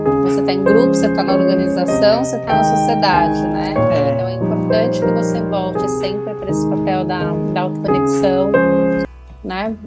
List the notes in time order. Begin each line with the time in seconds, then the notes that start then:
0.06 C#3 G#4
0.66 F3 G#3 C#4 C5
1.28 F3 G#3 C#4 C#5
1.88 C3 D#5
2.49 D#3 G#3 D#4 G5
3.13 D#3 G#3 D#4 G#5
3.76 A#2 C#5
4.41 F3 G3 D#4
4.70 C5
5.02 F3 G3 D#4 A#4
5.75 C3 G#4
6.48 D#3 G#3 D#4
7.20 D#3 G#3 D#4
7.88 C#3 G#4
8.54 F3 G#3 C#4 C5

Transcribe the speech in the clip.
Você está em grupo, você está na organização, você está na sociedade, né? É. Então é importante que você volte sempre para esse papel da, da autoconexão, né?